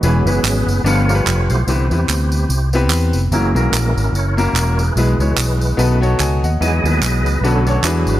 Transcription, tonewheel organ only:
0.04 F#3 G#3 B3 C#4 G#4
0.27 G#4 B4
0.86 F3 A3 B3 F4 C#5
1.50 E4 G4 C5
1.68 D3 E3 B3
3.32 E3 G#3 A#3 C#4 E4 G#4
3.57 C#4 E4 A#4
4.15 E4 A#4 C#5
4.80 E4 G#4 B4
4.97 E3 G#3 B3
5.80 D#3 A3 C#4
6.61 F#3 G#3 B3 G#4 D#5
6.86 G#4 B4
7.44 D3 A3 C#4 F#4 A4 C#5
7.84 F#3 G#3 D4
8.09 E4 F#4 B4

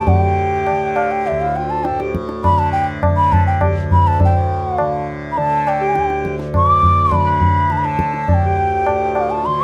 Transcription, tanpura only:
Already playing: D2 A2 D3
0.12 D3
0.70 D3
1.30 D2
1.90 A2
2.49 D3
3.08 D3
3.65 D2
4.21 A2
4.79 D3
5.38 D3
5.97 D2
6.55 A2
7.13 D3
7.72 D3
8.30 D2
8.88 A2
9.47 D3

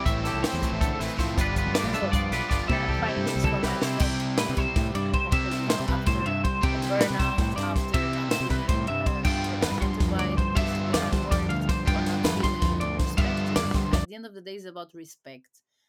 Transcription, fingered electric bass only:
0.06 A1
0.34 C2
0.53 E2
0.72 A1
1.00 A1
1.19 A2
1.38 G1
1.66 G2
1.84 B1
2.02 G2
2.31 B1
2.51 G1
2.70 C2
2.98 E2
3.17 G2
3.36 C2
3.64 C2
3.82 C3
4.01 C3
4.40 A2
4.49 C3
4.58 C3
4.76 A2
4.95 G2
5.32 C3
5.70 A2
5.80 C3
5.89 C3
6.07 A2
6.26 G2
6.64 C3
7.02 A2
7.10 C3
7.20 C3
7.39 A2
7.57 G2
7.94 C3
8.32 A2
8.40 C3
8.50 C3
8.69 A2
8.90 G2
9.26 G2
9.63 F2
9.72 G2
9.81 G3
10.01 F2
10.19 D2
10.56 G2
10.94 F2
11.03 G2
11.12 G3
11.32 F2
11.49 D2
11.88 G2
12.24 F2
12.34 G2
12.44 G3
12.63 F2
12.82 D2
13.19 G2
13.56 F2
13.65 G2
13.75 G3
13.93 F2

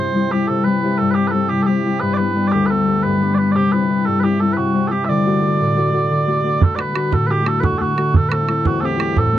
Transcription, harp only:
Already playing: G3 A3 C4 D4 E4
0.00 C3
0.15 G3 C4 E4
0.32 G3 C4 E4
0.49 C3
0.66 G3 C4 E4
0.83 G3 C4 E4
1.01 G2
1.17 G3 C4 E4
1.34 G3 C4 E4
1.51 C3
1.68 G3 C4 E4
1.85 G3 C4 E4
2.02 G2
2.18 G3 B3 D4
2.36 G3 B3 D4
2.54 D2
2.70 G3 B3 D4
2.88 G3 B3 D4
3.05 G2
3.21 G3 B3 D4
3.38 G3 B3 D4
3.56 C3
3.72 G3 C4 E4
3.89 G3 C4 E4
4.07 G2
4.24 G3 C4 E4
4.41 G3 C4 E4
4.58 C3
4.74 G3 C4 E4
4.91 G3 C4 E4
5.09 D3
5.25 A3 D4 F#4
5.40 A3 D4
5.45 F#4
5.60 A2
5.77 A3 D4 F#4
5.93 A3 D4 F#4
6.10 D3
6.27 A3 D4 F#4
6.44 A3 D4 F#4
6.61 D3
6.77 A3 D4 F#4
6.94 A3 D4 F#4
7.12 A2
7.29 A3 D4 F#4
7.46 A3 D4 F#4
7.63 D3
7.80 A3 D4 F#4
7.97 A3 D4 F#4
8.16 A2
8.31 A3 C4 E4
8.48 A3 C4 E4
8.66 E2
8.82 A3 C4 E4
8.98 A3 C4 E4
9.17 A2
9.32 A3 C4 E4

